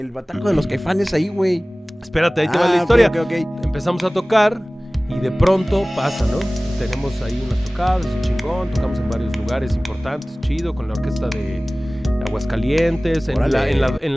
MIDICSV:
0, 0, Header, 1, 6, 480
1, 0, Start_track
1, 0, Tempo, 731707
1, 224, Time_signature, 4, 2, 24, 8
1, 9168, End_track
2, 0, Start_track
2, 0, Title_t, "Tine electric piano"
2, 0, Program_c, 0, 4
2, 213, Note_on_c, 0, 44, 73
2, 217, Note_on_c, 0, 56, 68
2, 224, Note_on_c, 0, 59, 64
2, 229, Note_on_c, 0, 66, 68
2, 234, Note_on_c, 0, 75, 87
2, 341, Control_c, 0, 64, 127
2, 848, Note_off_c, 0, 44, 0
2, 850, Note_off_c, 0, 56, 0
2, 853, Note_off_c, 0, 59, 0
2, 856, Note_off_c, 0, 66, 0
2, 858, Note_off_c, 0, 75, 0
2, 1422, Note_on_c, 0, 78, 62
2, 1425, Note_on_c, 0, 75, 51
2, 1556, Note_off_c, 0, 78, 0
2, 1557, Note_off_c, 0, 75, 0
2, 1560, Note_on_c, 0, 80, 65
2, 1790, Note_off_c, 0, 80, 0
2, 1803, Note_on_c, 0, 83, 61
2, 1806, Note_on_c, 0, 80, 50
2, 1894, Note_on_c, 0, 49, 83
2, 1899, Note_on_c, 0, 56, 78
2, 1905, Note_on_c, 0, 59, 78
2, 1911, Note_on_c, 0, 64, 78
2, 1913, Control_c, 0, 64, 0
2, 1917, Note_on_c, 0, 75, 91
2, 2031, Note_off_c, 0, 83, 0
2, 2033, Note_off_c, 0, 80, 0
2, 2033, Control_c, 0, 64, 127
2, 2675, Note_off_c, 0, 49, 0
2, 2677, Note_off_c, 0, 56, 0
2, 2680, Note_off_c, 0, 59, 0
2, 2683, Note_off_c, 0, 64, 0
2, 2686, Note_off_c, 0, 75, 0
2, 3335, Note_on_c, 0, 49, 84
2, 3342, Note_on_c, 0, 56, 76
2, 3347, Note_on_c, 0, 59, 69
2, 3352, Note_on_c, 0, 64, 76
2, 3356, Note_on_c, 0, 75, 90
2, 3590, Note_off_c, 0, 75, 0
2, 3725, Note_on_c, 0, 76, 63
2, 3728, Note_on_c, 0, 73, 49
2, 3802, Note_off_c, 0, 49, 0
2, 3805, Note_off_c, 0, 56, 0
2, 3808, Note_off_c, 0, 59, 0
2, 3810, Note_off_c, 0, 64, 0
2, 3820, Note_off_c, 0, 76, 0
2, 3822, Note_off_c, 0, 73, 0
2, 3826, Note_on_c, 0, 80, 67
2, 3831, Note_on_c, 0, 76, 58
2, 3956, Note_off_c, 0, 76, 0
2, 3958, Note_off_c, 0, 80, 0
2, 3964, Note_on_c, 0, 76, 61
2, 3968, Note_on_c, 0, 73, 51
2, 4056, Note_on_c, 0, 44, 76
2, 4061, Note_on_c, 0, 56, 74
2, 4067, Note_on_c, 0, 59, 67
2, 4072, Control_c, 0, 64, 0
2, 4072, Note_on_c, 0, 66, 72
2, 4078, Note_on_c, 0, 74, 71
2, 4120, Note_off_c, 0, 74, 0
2, 4120, Note_on_c, 0, 75, 92
2, 4192, Note_off_c, 0, 76, 0
2, 4194, Note_off_c, 0, 73, 0
2, 4202, Control_c, 0, 64, 127
2, 4689, Note_off_c, 0, 44, 0
2, 4692, Note_off_c, 0, 56, 0
2, 4695, Note_off_c, 0, 59, 0
2, 4697, Note_off_c, 0, 66, 0
2, 4721, Note_off_c, 0, 75, 0
2, 5256, Note_on_c, 0, 44, 84
2, 5260, Note_on_c, 0, 56, 77
2, 5266, Note_on_c, 0, 59, 76
2, 5271, Note_on_c, 0, 66, 75
2, 5278, Note_on_c, 0, 75, 93
2, 5722, Note_off_c, 0, 44, 0
2, 5724, Note_off_c, 0, 56, 0
2, 5727, Note_off_c, 0, 59, 0
2, 5730, Note_off_c, 0, 66, 0
2, 5733, Note_off_c, 0, 75, 0
2, 5734, Note_on_c, 0, 49, 86
2, 5739, Note_on_c, 0, 56, 77
2, 5745, Note_on_c, 0, 59, 79
2, 5751, Note_on_c, 0, 64, 75
2, 5752, Control_c, 0, 64, 0
2, 5756, Note_on_c, 0, 75, 97
2, 5884, Control_c, 0, 64, 127
2, 6515, Note_off_c, 0, 49, 0
2, 6517, Note_off_c, 0, 56, 0
2, 6520, Note_off_c, 0, 59, 0
2, 6523, Note_off_c, 0, 64, 0
2, 6526, Note_off_c, 0, 75, 0
2, 7174, Note_on_c, 0, 49, 85
2, 7180, Note_on_c, 0, 56, 75
2, 7185, Note_on_c, 0, 59, 73
2, 7191, Note_on_c, 0, 63, 57
2, 7196, Note_on_c, 0, 75, 90
2, 7234, Note_on_c, 0, 64, 75
2, 7237, Note_off_c, 0, 63, 0
2, 7641, Note_off_c, 0, 49, 0
2, 7644, Note_off_c, 0, 56, 0
2, 7647, Note_off_c, 0, 59, 0
2, 7653, Note_off_c, 0, 75, 0
2, 7671, Note_off_c, 0, 64, 0
2, 7894, Note_on_c, 0, 44, 76
2, 7900, Note_on_c, 0, 56, 74
2, 7905, Note_on_c, 0, 59, 75
2, 7910, Note_on_c, 0, 66, 76
2, 7914, Control_c, 0, 64, 0
2, 7916, Note_on_c, 0, 75, 88
2, 8046, Control_c, 0, 64, 127
2, 8528, Note_off_c, 0, 44, 0
2, 8531, Note_off_c, 0, 56, 0
2, 8533, Note_off_c, 0, 59, 0
2, 8536, Note_off_c, 0, 66, 0
2, 8539, Note_off_c, 0, 75, 0
2, 9096, Note_on_c, 0, 44, 83
2, 9100, Note_on_c, 0, 56, 75
2, 9106, Note_on_c, 0, 59, 72
2, 9111, Note_on_c, 0, 66, 76
2, 9116, Note_on_c, 0, 75, 94
2, 9168, Note_off_c, 0, 44, 0
2, 9168, Note_off_c, 0, 56, 0
2, 9168, Note_off_c, 0, 59, 0
2, 9168, Note_off_c, 0, 66, 0
2, 9168, Note_off_c, 0, 75, 0
2, 9168, End_track
3, 0, Start_track
3, 0, Title_t, "808-style bass"
3, 0, Program_c, 1, 38
3, 4067, Note_on_c, 1, 32, 109
3, 4899, Note_off_c, 1, 32, 0
3, 4925, Note_on_c, 1, 32, 97
3, 5155, Note_off_c, 1, 32, 0
3, 5165, Note_on_c, 1, 32, 101
3, 5395, Note_off_c, 1, 32, 0
3, 5405, Note_on_c, 1, 32, 93
3, 5731, Note_off_c, 1, 32, 0
3, 5745, Note_on_c, 1, 37, 99
3, 6339, Note_off_c, 1, 37, 0
3, 6365, Note_on_c, 1, 37, 94
3, 6595, Note_off_c, 1, 37, 0
3, 6844, Note_on_c, 1, 35, 96
3, 7878, Note_off_c, 1, 35, 0
3, 7904, Note_on_c, 1, 32, 107
3, 8737, Note_off_c, 1, 32, 0
3, 8765, Note_on_c, 1, 32, 102
3, 8995, Note_off_c, 1, 32, 0
3, 9004, Note_on_c, 1, 32, 100
3, 9168, Note_off_c, 1, 32, 0
3, 9168, End_track
4, 0, Start_track
4, 0, Title_t, "Downlifter"
4, 0, Program_c, 2, 103
4, 4065, Note_on_c, 2, 60, 72
4, 7905, Note_off_c, 2, 60, 0
4, 9168, End_track
5, 0, Start_track
5, 0, Title_t, "Reverse cymbal"
5, 0, Program_c, 3, 119
5, 3105, Note_on_c, 3, 60, 83
5, 4064, Note_off_c, 3, 60, 0
5, 9168, End_track
6, 0, Start_track
6, 0, Title_t, "Drums"
6, 704, Note_on_c, 9, 26, 99
6, 770, Note_off_c, 9, 26, 0
6, 1665, Note_on_c, 9, 26, 108
6, 1730, Note_off_c, 9, 26, 0
6, 1904, Note_on_c, 9, 36, 101
6, 1969, Note_off_c, 9, 36, 0
6, 2384, Note_on_c, 9, 36, 87
6, 2449, Note_off_c, 9, 36, 0
6, 2623, Note_on_c, 9, 26, 104
6, 2689, Note_off_c, 9, 26, 0
6, 3243, Note_on_c, 9, 36, 87
6, 3309, Note_off_c, 9, 36, 0
6, 3586, Note_on_c, 9, 26, 107
6, 3652, Note_off_c, 9, 26, 0
6, 3724, Note_on_c, 9, 36, 90
6, 3789, Note_off_c, 9, 36, 0
6, 4065, Note_on_c, 9, 36, 113
6, 4065, Note_on_c, 9, 42, 66
6, 4130, Note_off_c, 9, 36, 0
6, 4130, Note_off_c, 9, 42, 0
6, 4208, Note_on_c, 9, 26, 63
6, 4274, Note_off_c, 9, 26, 0
6, 4305, Note_on_c, 9, 42, 74
6, 4371, Note_off_c, 9, 42, 0
6, 4547, Note_on_c, 9, 26, 101
6, 4547, Note_on_c, 9, 42, 74
6, 4612, Note_off_c, 9, 26, 0
6, 4613, Note_off_c, 9, 42, 0
6, 4786, Note_on_c, 9, 42, 62
6, 4852, Note_off_c, 9, 42, 0
6, 4924, Note_on_c, 9, 36, 88
6, 4990, Note_off_c, 9, 36, 0
6, 5027, Note_on_c, 9, 42, 65
6, 5093, Note_off_c, 9, 42, 0
6, 5164, Note_on_c, 9, 36, 89
6, 5230, Note_off_c, 9, 36, 0
6, 5266, Note_on_c, 9, 42, 44
6, 5331, Note_off_c, 9, 42, 0
6, 5402, Note_on_c, 9, 42, 75
6, 5404, Note_on_c, 9, 36, 85
6, 5468, Note_off_c, 9, 42, 0
6, 5469, Note_off_c, 9, 36, 0
6, 5504, Note_on_c, 9, 42, 76
6, 5506, Note_on_c, 9, 26, 111
6, 5570, Note_off_c, 9, 42, 0
6, 5572, Note_off_c, 9, 26, 0
6, 5743, Note_on_c, 9, 42, 71
6, 5744, Note_on_c, 9, 36, 102
6, 5808, Note_off_c, 9, 42, 0
6, 5810, Note_off_c, 9, 36, 0
6, 5984, Note_on_c, 9, 42, 68
6, 6050, Note_off_c, 9, 42, 0
6, 6128, Note_on_c, 9, 26, 66
6, 6193, Note_off_c, 9, 26, 0
6, 6223, Note_on_c, 9, 42, 78
6, 6288, Note_off_c, 9, 42, 0
6, 6363, Note_on_c, 9, 36, 91
6, 6429, Note_off_c, 9, 36, 0
6, 6464, Note_on_c, 9, 26, 107
6, 6464, Note_on_c, 9, 42, 67
6, 6529, Note_off_c, 9, 26, 0
6, 6530, Note_off_c, 9, 42, 0
6, 6704, Note_on_c, 9, 42, 60
6, 6769, Note_off_c, 9, 42, 0
6, 6842, Note_on_c, 9, 36, 83
6, 6908, Note_off_c, 9, 36, 0
6, 6944, Note_on_c, 9, 42, 68
6, 7010, Note_off_c, 9, 42, 0
6, 7184, Note_on_c, 9, 42, 44
6, 7250, Note_off_c, 9, 42, 0
6, 7323, Note_on_c, 9, 42, 73
6, 7388, Note_off_c, 9, 42, 0
6, 7424, Note_on_c, 9, 42, 76
6, 7426, Note_on_c, 9, 26, 114
6, 7489, Note_off_c, 9, 42, 0
6, 7491, Note_off_c, 9, 26, 0
6, 7663, Note_on_c, 9, 42, 70
6, 7729, Note_off_c, 9, 42, 0
6, 7903, Note_on_c, 9, 36, 113
6, 7903, Note_on_c, 9, 42, 64
6, 7969, Note_off_c, 9, 36, 0
6, 7969, Note_off_c, 9, 42, 0
6, 8047, Note_on_c, 9, 26, 65
6, 8113, Note_off_c, 9, 26, 0
6, 8142, Note_on_c, 9, 42, 78
6, 8208, Note_off_c, 9, 42, 0
6, 8384, Note_on_c, 9, 26, 106
6, 8385, Note_on_c, 9, 42, 71
6, 8450, Note_off_c, 9, 26, 0
6, 8451, Note_off_c, 9, 42, 0
6, 8624, Note_on_c, 9, 42, 59
6, 8690, Note_off_c, 9, 42, 0
6, 8763, Note_on_c, 9, 36, 85
6, 8829, Note_off_c, 9, 36, 0
6, 8865, Note_on_c, 9, 42, 67
6, 8931, Note_off_c, 9, 42, 0
6, 9003, Note_on_c, 9, 36, 88
6, 9069, Note_off_c, 9, 36, 0
6, 9104, Note_on_c, 9, 42, 42
6, 9168, Note_off_c, 9, 42, 0
6, 9168, End_track
0, 0, End_of_file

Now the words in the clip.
el bataco de los caifanes ahí, güey? Espérate, ahí te va Ah, la ok, historia. ok, ok. Empezamos a tocar y de pronto pasa, ¿no? Y tenemos ahí unas tocadas y chingón. Tocamos en varios lugares importantes, chido, con la orquesta de Aguascalientes, en la, en, la, en